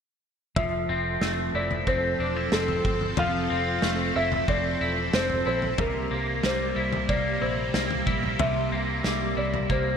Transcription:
0.56 fingered electric bass F1, clean electric guitar F3, string machine F3 C4 A4, felt piano E5, kick, floor tom
0.89 fingered electric bass F1, clean electric guitar C4
1.21 fingered electric bass F1, clean electric guitar A3, snare
1.54 fingered electric bass F1, clean electric guitar E4, felt piano D5
1.71 floor tom
1.87 fingered electric bass F1, clean electric guitar C4, felt piano C5, kick
2.19 fingered electric bass E1, clean electric guitar D4
2.36 clean electric guitar E4
2.52 fingered electric bass F1, clean electric guitar C4, felt piano A4, snare
2.68 floor tom
2.85 fingered electric bass G1, kick
3.01 floor tom
3.17 fingered electric bass F1, clean electric guitar F3, felt piano F5, floor tom
3.50 fingered electric bass F1, clean electric guitar C4
3.82 fingered electric bass F1, clean electric guitar A3, snare
4.16 fingered electric bass F1, clean electric guitar E4, felt piano E5
4.32 floor tom
4.48 fingered electric bass F1, clean electric guitar C4, felt piano D5, kick
4.81 fingered electric bass E1, clean electric guitar E4
5.13 fingered electric bass F1, clean electric guitar C4, felt piano C5, snare
5.30 floor tom
5.46 fingered electric bass A#1, clean electric guitar E4, felt piano C5
5.62 floor tom
5.78 fingered electric bass C2, string machine C3 G3 A#3, clean electric guitar C3, felt piano A#4, kick, floor tom
6.11 fingered electric bass C2, clean electric guitar A#3
6.43 fingered electric bass C2, clean electric guitar G3, felt piano C5, snare
6.76 fingered electric bass C2, clean electric guitar E4
6.93 floor tom
7.09 fingered electric bass C2, clean electric guitar A#3, felt piano D5, kick
7.42 fingered electric bass A#1, clean electric guitar E4, felt piano C5
7.74 fingered electric bass C2, clean electric guitar A#3, snare
7.90 floor tom
8.06 fingered electric bass A#1, clean electric guitar E4, kick
8.23 floor tom
8.39 fingered electric bass C2, clean electric guitar C3, felt piano E5, floor tom
8.72 fingered electric bass C2, clean electric guitar A#3
9.04 fingered electric bass C2, clean electric guitar G3, snare
9.37 fingered electric bass C2, clean electric guitar E4, felt piano D5
9.54 floor tom
9.70 fingered electric bass C2, clean electric guitar A#3, felt piano C5, kick

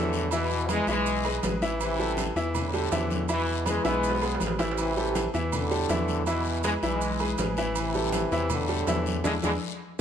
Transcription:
Already playing: analog synth bass E2, trombone section A2 D3, upright piano E3 E4 E5
0.13 short guiro, maracas
0.31 trombone section B2 E3, upright piano E3 E4 E5, low agogo, long guiro, maracas
0.50 high conga, maracas
0.69 trombone section E3 G#3, upright piano G#3 G#4 B4, high conga, low timbale, low agogo, short guiro, maracas
0.87 analog synth bass B1, upright piano E3 E4 E5, trombone section E3 G#3, low agogo, short guiro, maracas
1.06 high conga, long guiro, maracas
1.24 upright piano G#3 G#4 B4, high conga, low agogo, maracas
1.43 analog synth bass A1, upright piano G#3 G#4 B4, high conga, low timbale, low agogo, short guiro, maracas
1.61 upright piano E3 E4 E5, high conga, short guiro, maracas
1.80 trombone section C3 E3, high conga, low agogo, long guiro, maracas
1.98 upright piano G3 G4 A4, high conga, maracas
2.17 high conga, low timbale, low agogo, short guiro, maracas
2.35 analog synth bass E2, upright piano E3 E4 E5, short guiro, maracas
2.55 trombone section A2 D3, high conga, low conga, low agogo, long guiro, maracas
2.73 upright piano G3 G4 A4, high conga, low agogo, maracas
2.92 analog synth bass E2, upright piano E3 E4 E5, high conga, low timbale, short guiro, maracas
3.10 high conga, short guiro, maracas
3.29 trombone section B2 E3, upright piano E3 E4 E5, high conga, low agogo, long guiro, maracas
3.48 high conga, maracas
3.66 trombone section E3 G#3, upright piano G#3 G#4 B4, high conga, low timbale, low agogo, short guiro, maracas
3.85 analog synth bass B1, upright piano E3 E4 E5, trombone section G#3 B3, high conga, high timbale, low agogo, short guiro, maracas
4.03 high conga, long guiro, maracas
4.09 low timbale
4.21 upright piano G#3 G#4 B4, high conga, low timbale, low agogo, maracas
4.34 low timbale
4.40 analog synth bass A1, upright piano G#3 G#4 B4, high conga, low agogo, short guiro, maracas
4.46 low timbale
4.59 upright piano E3 E4 E5, high conga, low timbale, short guiro, maracas
4.71 low timbale
4.78 trombone section C3 E3, high conga, low agogo, long guiro, maracas
4.97 upright piano G3 G4 A4, high conga, maracas
5.15 high conga, low timbale, low agogo, short guiro, maracas
5.34 analog synth bass E2, upright piano E3 E4 E5, short guiro, maracas
5.51 trombone section A2 D3, high conga, low conga, low agogo, long guiro, maracas
5.71 upright piano G3 G4 A4, high conga, low agogo, maracas
5.89 analog synth bass E2, upright piano E3 E4 E5, high conga, low timbale, short guiro, maracas
6.08 high conga, short guiro, maracas
6.26 trombone section B2 E3, upright piano E3 E4 E5, high conga, low agogo, long guiro, maracas
6.45 high conga, maracas
6.64 trombone section E3 G#3, upright piano G#3 G#4 B4, high conga, low timbale, low agogo, short guiro, maracas
6.83 analog synth bass B1, upright piano E3 E4 E5, trombone section E3 G#3, high conga, low agogo, short guiro, maracas
7.01 high conga, long guiro, maracas
7.20 upright piano G#3 G#4 B4, high conga, low agogo, maracas
7.38 analog synth bass A1, upright piano G#3 G#4 B4, high conga, low timbale, low agogo, short guiro, maracas
7.57 upright piano E3 E4 E5, short guiro, maracas
7.76 trombone section C3 E3, high conga, low agogo, long guiro, maracas
7.94 upright piano G3 G4 A4, high conga, maracas
8.12 high conga, low timbale, low agogo, short guiro, maracas
8.31 analog synth bass E2, upright piano E3 E4 E5, short guiro, maracas
8.50 trombone section A2 D3, high conga, low conga, low agogo, long guiro, maracas
8.68 upright piano G3 G4 A4, high conga, low agogo, maracas
8.87 analog synth bass E2, upright piano E3 E4 E5, high conga, low timbale, short guiro, maracas
9.06 high conga, short guiro, maracas
9.24 analog synth bass E2, trombone section D3 E3 G#3, upright piano D4 E4 G#4, high conga, high timbale, long guiro, maracas
9.43 analog synth bass E2, trombone section D3 E3 G#3, upright piano D4 E4 G#4, high conga, high timbale, long guiro, maracas

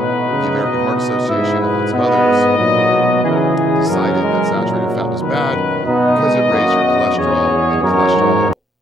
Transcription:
Already playing: bass trombone B2, flugelhorn D#4, trumpet B4
0.31 bass trombone C#3
0.63 bass trombone B2, trumpet D#5
0.96 trumpet D#5
1.28 bass trombone G#2, flugelhorn E4, trumpet E5
1.62 trumpet B4
1.94 bass trombone B2, trombone B3, trumpet D#5
2.27 bass trombone G#2
2.59 bass trombone A#2, trombone F#3
2.91 bass trombone B2
3.24 bass trombone C#3, trombone E3, trumpet G#4
3.30 trumpet A#4
3.37 trumpet G#4
3.57 trombone E3
3.88 bass trombone F#2, trombone F#3, trumpet A#4
4.22 trombone G#3
4.54 bass trombone A#2, trombone F#3
4.87 bass trombone A#2
5.19 bass trombone B2, trombone D#3, trumpet B4
5.52 bass trombone F#2
5.85 bass trombone B2, trombone B3, flugelhorn D#4, trumpet D#5
6.19 trombone G#3
6.52 bass trombone F#2, trombone A#3, flugelhorn F#4
6.85 trombone B3
7.18 bass trombone E2, trombone C#4, flugelhorn G#4, trumpet C#5
7.51 bass trombone E2
7.83 bass trombone F#2, trombone F#3, flugelhorn A#4, trumpet C#5
8.16 bass trombone G#2
8.49 bass trombone F#2, trombone A#3, trumpet F#4

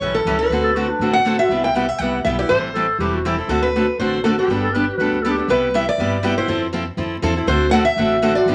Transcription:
Already playing: steel-string acoustic guitar C#5
0.01 upright bass B1, steel-string acoustic guitar E3 G3 C#4 E4 A4
0.14 steel-string acoustic guitar A4
0.25 upright bass C#2, steel-string acoustic guitar E3 G3 C#4 E4 A4
0.39 steel-string acoustic guitar C#4 E4 A4 B4
0.49 upright bass D2, steel-string acoustic guitar D3 A3 C4 F#4 A4
0.63 clarinet A4
0.75 steel-string acoustic guitar D3 A3 C4 F#4 A4, clarinet F#4
0.89 clarinet D4
0.99 upright bass A1, steel-string acoustic guitar D3 A3 C4 F#4 A4
1.13 steel-string acoustic guitar F#5
1.25 steel-string acoustic guitar D3 A3 C4 F#4 A4
1.39 steel-string acoustic guitar C4 F#4 A4 E5
1.49 upright bass C2, steel-string acoustic guitar C3 G3 B3 E4 G4
1.64 steel-string acoustic guitar G5
1.74 steel-string acoustic guitar C3 G3 B3 E4 G4 F#5
1.89 steel-string acoustic guitar E5
1.99 upright bass C2, steel-string acoustic guitar C3 G3 B3 E4 F#5
2.03 steel-string acoustic guitar G4
2.24 upright bass B1, steel-string acoustic guitar C3 G3 B3 E4 G4 E5
2.39 steel-string acoustic guitar B3 E4 G4 D5
2.49 upright bass A1, steel-string acoustic guitar E3 G3 C4 E4 A4 C5
2.74 steel-string acoustic guitar E3 G3 C4 E4 A4, clarinet A4
2.99 upright bass E1, steel-string acoustic guitar E3 G3 C4 E4 A4, clarinet G4
3.14 clarinet F#4
3.25 steel-string acoustic guitar E3 G3 C4 E4 A4, clarinet E4
3.38 steel-string acoustic guitar C4 E4 A4
3.48 upright bass D2, steel-string acoustic guitar D3 A3 C4 F#4 A4
3.63 steel-string acoustic guitar B4
3.76 steel-string acoustic guitar D3 A3 C4 F#4 A4
3.98 upright bass A1, steel-string acoustic guitar D3 A3 C4 F#4 A4 C5
4.24 steel-string acoustic guitar D3 A3 C4 F#4 A4
4.38 steel-string acoustic guitar C4 F#4 G4 A4
4.48 upright bass G1, steel-string acoustic guitar G3 B3 D4 A4
4.63 clarinet A4
4.73 steel-string acoustic guitar G3 B3 D4 A4, clarinet B4
4.94 upright bass D2, steel-string acoustic guitar F#4, clarinet B4
5.00 steel-string acoustic guitar G3 B3 D4 A4
5.22 steel-string acoustic guitar G3 B3 D4 A4, clarinet A4
5.30 clarinet G4
5.38 steel-string acoustic guitar B3 D4 A4
5.48 upright bass C2, steel-string acoustic guitar C3 G3 B3 E4 G4 B4
5.74 steel-string acoustic guitar C3 G3 B3 E4 G4 E5
5.89 steel-string acoustic guitar D5
5.98 upright bass G1, steel-string acoustic guitar C3 G3 B3 E4 G4
6.23 steel-string acoustic guitar C3 G3 B3 E4 G4
6.37 steel-string acoustic guitar B3 E4 G4 C5
6.48 upright bass F2, steel-string acoustic guitar F3 C4 E4 A4
6.73 steel-string acoustic guitar F3 C4 E4 A4
6.97 upright bass F2, steel-string acoustic guitar F3 C4 E4 A4
7.22 upright bass E2, steel-string acoustic guitar F3 C4 E4 A4
7.36 steel-string acoustic guitar C4 E4 A4
7.47 upright bass D2, steel-string acoustic guitar D3 A3 C4 F#4 A4 C5
7.71 steel-string acoustic guitar D3 A3 C4 F#4 A4 F#5
7.85 steel-string acoustic guitar E5
7.96 upright bass A1, steel-string acoustic guitar D3 A3 C4 F#4 A4
8.22 steel-string acoustic guitar D3 A3 C4 F#4 A4
8.35 steel-string acoustic guitar C4 F#4 A4 D5
8.46 upright bass G1, steel-string acoustic guitar D3 F3 B3 D4 G4

